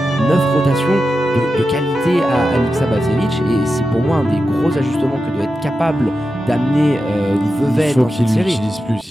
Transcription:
0.00 2.39 F#2 medium
0.00 2.40 C#3 medium
0.00 2.14 A3 medium
0.00 1.93 C#4 soft
0.00 0.20 D5 medium
0.11 0.51 F#4 medium
0.18 0.71 C#5 loud
0.31 0.71 A4 medium
0.52 0.90 F#4 medium
0.72 1.11 A4 soft
0.72 1.56 B4 loud
0.91 1.32 F#4 medium
1.12 1.52 A4 soft
1.33 1.72 F#4 medium
1.53 4.08 A4 soft
1.53 1.96 A4 medium
1.74 3.38 F#4 soft
1.94 2.39 C#4 medium
1.94 2.15 B4 medium
2.15 2.95 A3 soft
2.15 2.36 C#5 medium
2.35 4.08 E2 medium
2.35 2.56 B4 medium
2.55 4.08 B2 soft
2.55 2.77 G4 medium
2.75 4.48 G3 medium
2.75 2.98 A4 medium
2.96 3.82 A3 soft
2.96 3.19 G4 medium
3.17 3.60 D4 soft
3.17 4.05 F#4 medium
3.40 4.08 F#4 soft
3.62 4.93 D4 soft
3.83 4.09 A3 soft
4.04 5.91 G2 medium
4.04 4.27 G4 medium
4.25 5.91 D3 soft
4.25 4.48 E4 medium
4.48 5.91 G3 soft
4.48 4.73 F#4 medium
4.72 5.63 A#3 soft
4.72 4.95 D4 medium
4.93 5.40 D4 soft
4.93 5.18 E4 medium
5.16 5.41 D4 medium
5.16 5.91 E4 soft
5.40 7.03 D4 soft
5.40 5.87 E4 medium
5.64 5.91 A#3 soft
5.87 9.01 D2 soft
5.87 8.62 D4 medium
6.10 9.01 A2 soft
6.33 9.01 F#3 soft
6.57 7.50 A3 soft
6.81 7.26 B3 soft
7.04 8.87 D4 soft
7.28 7.73 B3 soft
7.51 7.96 A3 soft
7.74 8.18 B3 soft
7.97 8.41 A3 soft
8.19 8.64 B3 soft
8.42 9.01 A3 soft
8.65 9.01 B3 soft
8.88 9.01 D4 soft

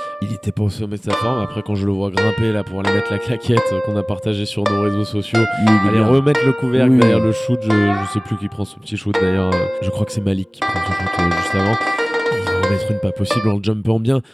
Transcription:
0.00 1.11 C3 medium
0.00 0.41 D5 medium
1.10 3.21 D3 medium
1.10 2.13 D5 medium
2.17 2.83 A#4 medium
2.85 4.99 A#2 medium
2.85 3.54 A#4 medium
3.57 4.61 C5 medium
4.66 5.31 D5 medium
5.35 5.66 F5 loud
5.67 7.70 G3 medium
5.67 6.31 G4 medium
6.35 6.98 A#4 medium
7.02 7.66 C5 loud
7.70 7.89 F4 medium
7.89 8.01 F#4 medium
8.01 8.74 G4 medium
9.14 11.28 A#2 soft
9.14 9.49 A#4 medium
9.52 10.06 C5 medium
10.06 10.18 B4 medium
10.18 10.56 A#4 medium
10.62 10.68 G4 medium
10.69 10.75 G4 soft
10.76 10.82 G4 soft
10.86 10.90 G4 soft
10.91 10.97 G4 soft
11.00 11.05 G4 soft
11.06 11.12 G4 soft
11.13 11.18 G4 soft
11.19 11.25 G4 medium
11.31 11.36 G4 medium
11.37 11.43 G4 medium
11.45 11.49 G4 medium
11.50 11.57 G4 soft
11.59 11.64 G4 soft
11.66 11.71 G4 soft
11.73 11.79 G4 soft
11.81 11.85 G4 soft
11.87 11.92 G4 medium
11.98 12.03 A#4 medium
12.06 12.11 A#4 medium
12.14 12.18 A#4 medium
12.19 12.24 A#4 medium
12.26 12.31 A#4 medium
12.32 12.37 A#4 medium
12.47 12.61 A#4 medium
12.63 13.26 C5 medium
13.31 13.53 D5 medium

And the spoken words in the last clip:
Il n'était pas au sommet de sa forme. Après, quand je le vois grimper là pour aller mettre la claquette qu'on a partagée sur nos réseaux sociaux, aller bien. remettre le couvercle Oui. derrière le shoot, je, je sais plus qui prend ce petit shoot d'ailleurs. euh, Je crois que c'est Malik qui prend ce shoot euh, juste avant. Mais il va en mettre une pas possible en le jumpant bien.